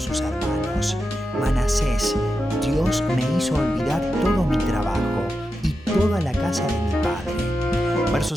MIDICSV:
0, 0, Header, 1, 7, 480
1, 0, Start_track
1, 0, Key_signature, -5, "minor"
1, 0, Tempo, 348028
1, 101, Time_signature, 4, 2, 24, 8
1, 11429, End_track
2, 0, Start_track
2, 0, Title_t, "Alto saxophone"
2, 0, Program_c, 0, 65
2, 137, Note_on_c, 0, 63, 65
2, 448, Note_on_c, 0, 65, 67
2, 468, Note_off_c, 0, 63, 0
2, 641, Note_on_c, 0, 63, 70
2, 662, Note_off_c, 0, 65, 0
2, 919, Note_on_c, 0, 65, 76
2, 940, Note_off_c, 0, 63, 0
2, 1260, Note_off_c, 0, 65, 0
2, 1271, Note_on_c, 0, 66, 52
2, 1401, Note_on_c, 0, 68, 75
2, 1421, Note_off_c, 0, 66, 0
2, 1865, Note_off_c, 0, 68, 0
2, 1890, Note_on_c, 0, 68, 76
2, 3307, Note_on_c, 0, 61, 69
2, 3327, Note_off_c, 0, 68, 0
2, 3779, Note_off_c, 0, 61, 0
2, 3943, Note_on_c, 0, 63, 76
2, 4229, Note_off_c, 0, 63, 0
2, 4267, Note_on_c, 0, 65, 74
2, 4341, Note_off_c, 0, 65, 0
2, 4446, Note_on_c, 0, 60, 76
2, 4882, Note_off_c, 0, 60, 0
2, 4934, Note_on_c, 0, 63, 77
2, 5206, Note_off_c, 0, 63, 0
2, 5237, Note_on_c, 0, 65, 70
2, 5437, Note_on_c, 0, 61, 72
2, 5458, Note_off_c, 0, 65, 0
2, 5711, Note_on_c, 0, 70, 80
2, 5731, Note_off_c, 0, 61, 0
2, 5869, Note_off_c, 0, 70, 0
2, 5877, Note_on_c, 0, 68, 78
2, 6013, Note_off_c, 0, 68, 0
2, 6205, Note_on_c, 0, 63, 77
2, 6685, Note_on_c, 0, 65, 69
2, 6705, Note_off_c, 0, 63, 0
2, 7628, Note_off_c, 0, 65, 0
2, 8157, Note_on_c, 0, 68, 81
2, 8573, Note_off_c, 0, 68, 0
2, 8775, Note_on_c, 0, 61, 71
2, 9206, Note_off_c, 0, 61, 0
2, 9559, Note_on_c, 0, 63, 70
2, 9706, Note_off_c, 0, 63, 0
2, 9714, Note_on_c, 0, 65, 77
2, 9850, Note_off_c, 0, 65, 0
2, 10023, Note_on_c, 0, 65, 93
2, 11429, Note_off_c, 0, 65, 0
2, 11429, End_track
3, 0, Start_track
3, 0, Title_t, "Grand piano"
3, 0, Program_c, 1, 0
3, 562, Note_on_c, 1, 53, 45
3, 575, Note_on_c, 1, 60, 43
3, 578, Note_on_c, 1, 61, 39
3, 588, Note_on_c, 1, 68, 52
3, 849, Note_off_c, 1, 53, 0
3, 855, Note_off_c, 1, 60, 0
3, 857, Note_off_c, 1, 61, 0
3, 862, Note_off_c, 1, 68, 0
3, 1834, Note_on_c, 1, 53, 52
3, 1842, Note_on_c, 1, 61, 47
3, 1846, Note_on_c, 1, 63, 48
3, 1854, Note_on_c, 1, 69, 63
3, 1997, Note_off_c, 1, 53, 0
3, 2001, Note_off_c, 1, 61, 0
3, 2003, Note_off_c, 1, 63, 0
3, 2007, Note_off_c, 1, 69, 0
3, 2776, Note_on_c, 1, 53, 48
3, 2789, Note_on_c, 1, 61, 39
3, 2793, Note_on_c, 1, 63, 45
3, 2799, Note_on_c, 1, 68, 50
3, 3411, Note_off_c, 1, 53, 0
3, 3418, Note_off_c, 1, 61, 0
3, 3420, Note_off_c, 1, 63, 0
3, 3423, Note_off_c, 1, 68, 0
3, 3453, Note_on_c, 1, 61, 53
3, 3454, Note_on_c, 1, 53, 50
3, 3463, Note_on_c, 1, 63, 50
3, 3465, Note_on_c, 1, 69, 60
3, 3938, Note_off_c, 1, 61, 0
3, 3939, Note_off_c, 1, 53, 0
3, 3943, Note_off_c, 1, 63, 0
3, 3944, Note_off_c, 1, 69, 0
3, 5688, Note_on_c, 1, 59, 45
3, 5694, Note_on_c, 1, 53, 52
3, 5696, Note_on_c, 1, 63, 51
3, 5702, Note_on_c, 1, 68, 62
3, 6308, Note_off_c, 1, 59, 0
3, 6311, Note_off_c, 1, 53, 0
3, 6312, Note_off_c, 1, 63, 0
3, 6315, Note_off_c, 1, 68, 0
3, 6339, Note_on_c, 1, 53, 48
3, 6348, Note_on_c, 1, 59, 39
3, 6359, Note_on_c, 1, 63, 42
3, 6364, Note_on_c, 1, 68, 46
3, 6619, Note_off_c, 1, 53, 0
3, 6623, Note_off_c, 1, 59, 0
3, 6628, Note_off_c, 1, 63, 0
3, 6631, Note_off_c, 1, 68, 0
3, 6823, Note_on_c, 1, 56, 49
3, 6835, Note_on_c, 1, 59, 44
3, 6841, Note_on_c, 1, 62, 47
3, 6845, Note_on_c, 1, 68, 52
3, 7101, Note_off_c, 1, 56, 0
3, 7107, Note_off_c, 1, 59, 0
3, 7110, Note_off_c, 1, 62, 0
3, 7112, Note_off_c, 1, 68, 0
3, 9050, Note_on_c, 1, 54, 58
3, 9059, Note_on_c, 1, 61, 55
3, 9059, Note_on_c, 1, 65, 57
3, 9062, Note_on_c, 1, 68, 66
3, 9668, Note_off_c, 1, 54, 0
3, 9672, Note_off_c, 1, 61, 0
3, 9672, Note_off_c, 1, 65, 0
3, 9674, Note_off_c, 1, 68, 0
3, 10970, Note_on_c, 1, 53, 62
3, 10974, Note_on_c, 1, 61, 57
3, 10980, Note_on_c, 1, 63, 55
3, 10987, Note_on_c, 1, 71, 65
3, 11429, Note_off_c, 1, 53, 0
3, 11429, Note_off_c, 1, 61, 0
3, 11429, Note_off_c, 1, 63, 0
3, 11429, Note_off_c, 1, 71, 0
3, 11429, End_track
4, 0, Start_track
4, 0, Title_t, "Tenor saxophone"
4, 0, Program_c, 2, 66
4, 113, Note_on_c, 2, 51, 57
4, 417, Note_on_c, 2, 53, 58
4, 438, Note_off_c, 2, 51, 0
4, 585, Note_on_c, 2, 51, 59
4, 605, Note_off_c, 2, 53, 0
4, 885, Note_on_c, 2, 53, 68
4, 906, Note_off_c, 2, 51, 0
4, 1212, Note_off_c, 2, 53, 0
4, 1220, Note_on_c, 2, 54, 54
4, 1378, Note_on_c, 2, 56, 69
4, 1399, Note_off_c, 2, 54, 0
4, 1840, Note_off_c, 2, 56, 0
4, 1849, Note_on_c, 2, 56, 69
4, 3282, Note_on_c, 2, 49, 60
4, 3303, Note_off_c, 2, 56, 0
4, 3767, Note_off_c, 2, 49, 0
4, 3933, Note_on_c, 2, 51, 66
4, 4224, Note_off_c, 2, 51, 0
4, 4248, Note_on_c, 2, 53, 62
4, 4326, Note_off_c, 2, 53, 0
4, 4397, Note_on_c, 2, 48, 62
4, 4856, Note_off_c, 2, 48, 0
4, 4866, Note_on_c, 2, 51, 59
4, 5170, Note_off_c, 2, 51, 0
4, 5195, Note_on_c, 2, 53, 68
4, 5390, Note_on_c, 2, 49, 62
4, 5410, Note_off_c, 2, 53, 0
4, 5696, Note_on_c, 2, 58, 62
4, 5717, Note_off_c, 2, 49, 0
4, 5859, Note_off_c, 2, 58, 0
4, 5867, Note_on_c, 2, 56, 70
4, 6005, Note_off_c, 2, 56, 0
4, 6180, Note_on_c, 2, 51, 73
4, 6642, Note_on_c, 2, 53, 63
4, 6663, Note_off_c, 2, 51, 0
4, 7607, Note_off_c, 2, 53, 0
4, 8099, Note_on_c, 2, 56, 70
4, 8542, Note_off_c, 2, 56, 0
4, 8734, Note_on_c, 2, 49, 57
4, 9185, Note_off_c, 2, 49, 0
4, 9553, Note_on_c, 2, 51, 61
4, 9696, Note_off_c, 2, 51, 0
4, 9704, Note_on_c, 2, 53, 71
4, 9843, Note_off_c, 2, 53, 0
4, 10011, Note_on_c, 2, 53, 79
4, 11429, Note_off_c, 2, 53, 0
4, 11429, End_track
5, 0, Start_track
5, 0, Title_t, "Upright bass"
5, 0, Program_c, 3, 32
5, 86, Note_on_c, 3, 37, 62
5, 540, Note_off_c, 3, 37, 0
5, 573, Note_on_c, 3, 36, 62
5, 1024, Note_off_c, 3, 36, 0
5, 1042, Note_on_c, 3, 32, 79
5, 1964, Note_off_c, 3, 32, 0
5, 2006, Note_on_c, 3, 29, 62
5, 2747, Note_off_c, 3, 29, 0
5, 2965, Note_on_c, 3, 33, 77
5, 3569, Note_off_c, 3, 33, 0
5, 3613, Note_on_c, 3, 37, 51
5, 3756, Note_off_c, 3, 37, 0
5, 3764, Note_on_c, 3, 32, 54
5, 3916, Note_off_c, 3, 32, 0
5, 3925, Note_on_c, 3, 34, 74
5, 4667, Note_off_c, 3, 34, 0
5, 4889, Note_on_c, 3, 29, 76
5, 5808, Note_off_c, 3, 29, 0
5, 5855, Note_on_c, 3, 29, 66
5, 6771, Note_off_c, 3, 29, 0
5, 6821, Note_on_c, 3, 34, 76
5, 7735, Note_off_c, 3, 34, 0
5, 7779, Note_on_c, 3, 39, 75
5, 8237, Note_off_c, 3, 39, 0
5, 8245, Note_on_c, 3, 41, 83
5, 8720, Note_off_c, 3, 41, 0
5, 8732, Note_on_c, 3, 42, 85
5, 9203, Note_off_c, 3, 42, 0
5, 9212, Note_on_c, 3, 39, 78
5, 9683, Note_off_c, 3, 39, 0
5, 9689, Note_on_c, 3, 37, 69
5, 10161, Note_off_c, 3, 37, 0
5, 10175, Note_on_c, 3, 35, 76
5, 10639, Note_off_c, 3, 35, 0
5, 10647, Note_on_c, 3, 34, 84
5, 11116, Note_off_c, 3, 34, 0
5, 11124, Note_on_c, 3, 32, 80
5, 11429, Note_off_c, 3, 32, 0
5, 11429, End_track
6, 0, Start_track
6, 0, Title_t, "Muted upright bass strokes"
6, 2808, Note_on_c, 9, 29, 34
6, 2946, Note_off_c, 9, 29, 0
6, 4721, Note_on_c, 9, 29, 32
6, 4859, Note_off_c, 9, 29, 0
6, 11429, End_track
7, 0, Start_track
7, 0, Title_t, "Drums"
7, 91, Note_on_c, 9, 36, 25
7, 92, Note_on_c, 9, 51, 44
7, 229, Note_off_c, 9, 36, 0
7, 230, Note_off_c, 9, 51, 0
7, 568, Note_on_c, 9, 44, 49
7, 568, Note_on_c, 9, 51, 52
7, 706, Note_off_c, 9, 44, 0
7, 706, Note_off_c, 9, 51, 0
7, 874, Note_on_c, 9, 51, 52
7, 1012, Note_off_c, 9, 51, 0
7, 1048, Note_on_c, 9, 36, 28
7, 1186, Note_off_c, 9, 36, 0
7, 1357, Note_on_c, 9, 38, 23
7, 1495, Note_off_c, 9, 38, 0
7, 1526, Note_on_c, 9, 44, 46
7, 1526, Note_on_c, 9, 51, 50
7, 1664, Note_off_c, 9, 44, 0
7, 1664, Note_off_c, 9, 51, 0
7, 2008, Note_on_c, 9, 36, 27
7, 2010, Note_on_c, 9, 51, 40
7, 2146, Note_off_c, 9, 36, 0
7, 2148, Note_off_c, 9, 51, 0
7, 2490, Note_on_c, 9, 44, 44
7, 2490, Note_on_c, 9, 51, 44
7, 2628, Note_off_c, 9, 44, 0
7, 2628, Note_off_c, 9, 51, 0
7, 2807, Note_on_c, 9, 51, 51
7, 2944, Note_off_c, 9, 51, 0
7, 2970, Note_on_c, 9, 36, 29
7, 3108, Note_off_c, 9, 36, 0
7, 3451, Note_on_c, 9, 44, 46
7, 3451, Note_on_c, 9, 51, 46
7, 3589, Note_off_c, 9, 44, 0
7, 3589, Note_off_c, 9, 51, 0
7, 3760, Note_on_c, 9, 51, 30
7, 3898, Note_off_c, 9, 51, 0
7, 3933, Note_on_c, 9, 36, 27
7, 3939, Note_on_c, 9, 51, 45
7, 4071, Note_off_c, 9, 36, 0
7, 4077, Note_off_c, 9, 51, 0
7, 4250, Note_on_c, 9, 38, 42
7, 4388, Note_off_c, 9, 38, 0
7, 4422, Note_on_c, 9, 44, 53
7, 4422, Note_on_c, 9, 51, 54
7, 4560, Note_off_c, 9, 44, 0
7, 4560, Note_off_c, 9, 51, 0
7, 4724, Note_on_c, 9, 51, 35
7, 4862, Note_off_c, 9, 51, 0
7, 4893, Note_on_c, 9, 36, 28
7, 4897, Note_on_c, 9, 51, 47
7, 5031, Note_off_c, 9, 36, 0
7, 5034, Note_off_c, 9, 51, 0
7, 5377, Note_on_c, 9, 44, 42
7, 5377, Note_on_c, 9, 51, 44
7, 5515, Note_off_c, 9, 44, 0
7, 5515, Note_off_c, 9, 51, 0
7, 5535, Note_on_c, 9, 38, 26
7, 5673, Note_off_c, 9, 38, 0
7, 5694, Note_on_c, 9, 51, 33
7, 5708, Note_on_c, 9, 38, 33
7, 5832, Note_off_c, 9, 51, 0
7, 5846, Note_off_c, 9, 38, 0
7, 5856, Note_on_c, 9, 36, 25
7, 5863, Note_on_c, 9, 51, 43
7, 5994, Note_off_c, 9, 36, 0
7, 6001, Note_off_c, 9, 51, 0
7, 6341, Note_on_c, 9, 44, 48
7, 6341, Note_on_c, 9, 51, 54
7, 6479, Note_off_c, 9, 44, 0
7, 6479, Note_off_c, 9, 51, 0
7, 6652, Note_on_c, 9, 51, 33
7, 6790, Note_off_c, 9, 51, 0
7, 6820, Note_on_c, 9, 36, 28
7, 6824, Note_on_c, 9, 51, 49
7, 6958, Note_off_c, 9, 36, 0
7, 6962, Note_off_c, 9, 51, 0
7, 7303, Note_on_c, 9, 44, 37
7, 7303, Note_on_c, 9, 51, 44
7, 7441, Note_off_c, 9, 44, 0
7, 7441, Note_off_c, 9, 51, 0
7, 7610, Note_on_c, 9, 38, 26
7, 7612, Note_on_c, 9, 51, 34
7, 7748, Note_off_c, 9, 38, 0
7, 7750, Note_off_c, 9, 51, 0
7, 7779, Note_on_c, 9, 36, 24
7, 7784, Note_on_c, 9, 51, 43
7, 7917, Note_off_c, 9, 36, 0
7, 7922, Note_off_c, 9, 51, 0
7, 8092, Note_on_c, 9, 38, 69
7, 8094, Note_on_c, 9, 51, 55
7, 8230, Note_off_c, 9, 38, 0
7, 8232, Note_off_c, 9, 51, 0
7, 8270, Note_on_c, 9, 44, 51
7, 8408, Note_off_c, 9, 44, 0
7, 8560, Note_on_c, 9, 51, 42
7, 8698, Note_off_c, 9, 51, 0
7, 8736, Note_on_c, 9, 36, 23
7, 8739, Note_on_c, 9, 51, 51
7, 8874, Note_off_c, 9, 36, 0
7, 8877, Note_off_c, 9, 51, 0
7, 9044, Note_on_c, 9, 38, 39
7, 9182, Note_off_c, 9, 38, 0
7, 9216, Note_on_c, 9, 36, 17
7, 9221, Note_on_c, 9, 44, 51
7, 9221, Note_on_c, 9, 51, 61
7, 9354, Note_off_c, 9, 36, 0
7, 9359, Note_off_c, 9, 44, 0
7, 9359, Note_off_c, 9, 51, 0
7, 9525, Note_on_c, 9, 51, 36
7, 9663, Note_off_c, 9, 51, 0
7, 9694, Note_on_c, 9, 36, 15
7, 9697, Note_on_c, 9, 51, 54
7, 9832, Note_off_c, 9, 36, 0
7, 9835, Note_off_c, 9, 51, 0
7, 9862, Note_on_c, 9, 38, 25
7, 10000, Note_off_c, 9, 38, 0
7, 10021, Note_on_c, 9, 38, 38
7, 10159, Note_off_c, 9, 38, 0
7, 10175, Note_on_c, 9, 36, 20
7, 10188, Note_on_c, 9, 44, 50
7, 10188, Note_on_c, 9, 51, 56
7, 10313, Note_off_c, 9, 36, 0
7, 10326, Note_off_c, 9, 44, 0
7, 10326, Note_off_c, 9, 51, 0
7, 10499, Note_on_c, 9, 51, 37
7, 10637, Note_off_c, 9, 51, 0
7, 10653, Note_on_c, 9, 36, 24
7, 10661, Note_on_c, 9, 51, 57
7, 10791, Note_off_c, 9, 36, 0
7, 10799, Note_off_c, 9, 51, 0
7, 10959, Note_on_c, 9, 38, 29
7, 11097, Note_off_c, 9, 38, 0
7, 11127, Note_on_c, 9, 44, 50
7, 11127, Note_on_c, 9, 51, 61
7, 11128, Note_on_c, 9, 36, 20
7, 11265, Note_off_c, 9, 44, 0
7, 11265, Note_off_c, 9, 51, 0
7, 11266, Note_off_c, 9, 36, 0
7, 11429, End_track
0, 0, End_of_file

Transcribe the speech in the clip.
sus hermanos. Manasés, Dios me hizo olvidar todo mi trabajo y toda la casa de mi padre. Verso